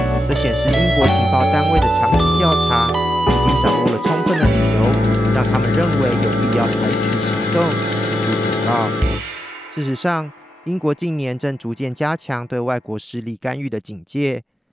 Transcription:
0.00 0.63 B1 medium
0.00 0.16 B2 medium
0.00 2.12 F#3 medium
0.00 0.16 A3 medium
0.00 2.12 B3 medium
0.00 0.16 D4 medium
0.00 0.21 D4 medium
0.00 2.11 D4 medium
0.00 0.17 F#4 medium
0.00 0.21 A4 medium
0.00 2.12 A4 medium
0.00 0.21 C#5 loud
0.30 0.57 D4 medium
0.30 0.58 A4 soft
0.30 0.58 C#5 medium
0.30 ride medium
0.36 0.68 D5 loud
0.67 1.00 B1 medium
0.67 0.94 D4 medium
0.67 0.94 A4 medium
0.67 0.94 C#5 medium
0.67 snare soft
0.67 ride medium
0.74 1.05 E5 medium
1.01 2.10 F#2 medium
1.01 1.26 A3 soft
1.01 1.30 D4 medium
1.01 1.25 D4 soft
1.01 1.24 F#4 medium
1.01 1.30 A4 medium
1.01 1.30 C#5 medium
1.01 ride medium
1.06 1.77 G5 medium
1.06 snare loud
1.39 1.67 D4 medium
1.39 1.67 A4 medium
1.39 1.67 C#5 medium
1.39 ride medium
1.76 2.04 D4 medium
1.76 2.04 A4 soft
1.76 2.04 B4 medium
1.76 kick medium
1.76 ride medium
1.82 2.16 A5 medium
2.12 3.24 E2 loud
2.12 2.35 E3 medium
2.12 2.51 F3 medium
2.12 2.36 B3 medium
2.12 2.52 C4 medium
2.12 2.36 D4 medium
2.12 2.51 D#4 medium
2.12 2.42 F#4 medium
2.12 2.42 G#4 medium
2.12 2.36 G#4 medium
2.12 2.52 A4 medium
2.12 2.42 D5 medium
2.12 kick loud
2.12 ride medium
2.20 2.90 D6 loud
2.51 4.43 E3 medium
2.51 4.43 B3 medium
2.51 4.42 D4 medium
2.51 2.79 F#4 medium
2.51 2.79 G#4 medium
2.51 4.42 G#4 medium
2.51 2.80 D5 medium
2.51 ride medium
2.88 3.17 F#4 medium
2.88 3.17 G#4 medium
2.88 3.18 D5 medium
2.88 ride medium
2.95 4.43 B5 loud
3.27 3.63 B1 loud
3.27 3.51 B3 soft
3.27 3.51 D4 soft
3.27 3.56 F#4 medium
3.27 3.50 G#4 medium
3.27 3.56 G#4 medium
3.27 3.56 D5 medium
3.27 snare medium
3.48 snare medium
3.65 3.89 E3 medium
3.65 3.89 B3 medium
3.65 3.90 D4 medium
3.65 3.95 F#4 medium
3.65 3.95 G#4 medium
3.65 3.90 G#4 medium
3.65 3.95 C#5 medium
3.65 snare medium
3.86 snare medium
4.04 4.34 F#4 medium
4.04 4.34 G#4 medium
4.04 4.35 B4 medium
4.04 snare medium
4.26 snare medium
4.42 9.14 A1 medium
4.42 9.17 A2 medium
4.42 9.18 D3 medium
4.42 9.18 F3 medium
4.42 9.13 G4 medium
4.42 9.18 A4 medium
4.42 9.13 B4 medium
4.42 9.15 C#5 medium
4.42 kick medium
4.42 crash medium
4.46 9.19 G3 medium
4.46 9.21 C#4 medium
4.53 9.22 E4 medium
4.84 9.14 E3 medium
4.84 9.14 A3 medium
4.84 9.14 C#4 medium
4.84 9.14 G4 medium
4.84 crash soft
4.93 ride soft
5.04 crash soft
5.14 ride soft
5.25 crash soft
5.34 ride medium
5.45 crash medium
5.54 ride medium
5.64 crash soft
5.74 ride medium
5.83 crash medium
5.93 ride medium
6.02 crash medium
6.12 ride medium
6.23 crash medium
6.33 ride medium
6.42 crash medium
6.52 ride medium
6.63 crash medium
6.73 ride medium
6.83 crash medium
6.93 ride medium
7.03 crash medium
7.13 ride medium
7.23 crash medium
7.33 ride medium
7.42 crash medium
7.52 ride medium
7.61 crash medium
7.71 ride medium
7.82 crash medium
7.92 ride medium
8.02 crash medium
8.12 ride medium
8.23 crash medium
8.32 ride medium
8.43 crash medium
8.53 ride medium
8.62 crash medium
9.02 kick loud
9.02 crash medium

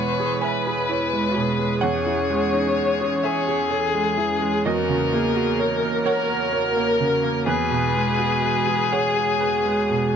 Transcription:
0.00 1.79 E2 soft
0.00 1.36 B2 soft
0.00 1.13 G#3 soft
0.00 1.82 G#3 soft
0.00 1.83 E4 medium
0.00 1.85 E4 soft
0.00 0.42 B4 medium
0.00 0.33 C#5 soft
0.00 0.44 C#5 soft
0.00 4.64 C#5 soft
0.00 0.38 F#5 medium
0.20 0.56 G#4 soft
0.41 0.91 B4 soft
0.41 1.80 B4 soft
0.41 0.80 E5 soft
0.41 1.78 G#5 medium
0.67 1.04 G#4 soft
0.89 1.37 E4 soft
0.89 1.27 C#5 soft
1.13 1.50 G#3 soft
1.36 1.73 B2 soft
1.36 3.25 G#4 medium
1.59 1.82 G#3 soft
1.81 4.62 E2 medium
1.81 4.61 E3 medium
1.81 4.65 C#4 medium
1.81 3.26 C#5 medium
1.81 3.19 F#5 medium
2.07 2.44 E3 soft
2.30 2.67 G#3 soft
2.54 2.91 D#4 soft
2.77 3.15 C#5 soft
3.01 3.38 G#4 soft
3.23 4.66 G#4 medium
3.23 3.70 C#5 medium
3.23 4.61 E5 soft
3.47 3.85 G#4 soft
3.71 4.19 A4 medium
3.71 4.08 C#5 soft
3.94 4.32 G#3 soft
4.17 4.56 E3 soft
4.17 4.66 G#4 soft
4.41 4.65 G#3 soft
4.65 7.44 E2 medium
4.65 7.48 A#3 medium
4.65 5.15 F#4 medium
4.65 7.48 F#4 medium
4.65 6.05 A#4 medium
4.65 7.44 C#5 medium
4.65 6.03 D#5 medium
4.89 5.27 C#3 soft
5.13 5.51 A#3 soft
5.13 5.62 G#4 medium
5.36 5.74 F#4 soft
5.59 7.48 A#4 medium
5.59 5.97 C#5 soft
5.83 6.21 A#4 soft
6.06 7.45 A#4 medium
6.06 6.51 C#5 medium
6.06 6.44 F#5 soft
6.29 6.67 A#4 soft
6.53 6.91 C#5 soft
6.76 7.14 A#3 soft
7.00 7.38 C#3 soft
7.23 7.47 A#3 soft
7.46 10.16 E2 medium
7.46 10.16 G#3 medium
7.46 10.16 F#4 medium
7.46 10.16 G#4 medium
7.46 8.41 B4 medium
7.46 10.16 B4 medium
7.46 8.94 B4 medium
7.70 8.09 B2 soft
7.94 8.33 G#3 soft
8.18 8.58 F#4 soft
8.43 8.82 B4 soft
8.67 9.07 G#4 soft
8.92 10.16 G#4 medium
8.92 10.16 C#5 medium
8.92 9.31 F#5 soft
9.17 9.56 G#4 soft
9.40 9.80 B4 soft
9.65 10.05 G#3 soft
9.90 10.16 B2 soft

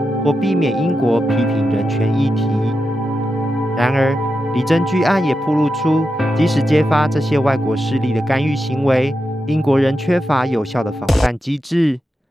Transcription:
0.00 1.26 A2 medium
0.00 11.05 A3 medium
0.00 1.26 C#4 medium
0.00 11.04 C#4 medium
0.00 11.09 C#4 medium
0.00 1.26 E4 medium
0.00 1.26 G4 medium
0.00 11.05 G4 medium
0.00 11.09 A4 medium
0.00 1.25 C5 medium
0.00 1.26 C5 medium
0.00 11.09 G5 medium
1.28 6.16 A2 medium
1.28 6.16 C#4 medium
1.28 6.16 E4 medium
1.28 6.16 G4 medium
1.28 6.16 C5 medium
1.28 11.05 B5 medium
6.19 11.06 A2 medium
6.19 11.06 C#4 medium
6.19 11.06 E4 medium
6.19 11.06 G4 medium
6.19 11.06 C5 medium
11.09 11.26 A1 medium
11.09 kick loud
11.09 crash loud

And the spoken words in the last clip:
或避免英国批评人权议题。然而，李珍居案也暴露出，即使揭发这些外国势力的干预行为，英国仍缺乏有效的防范机制。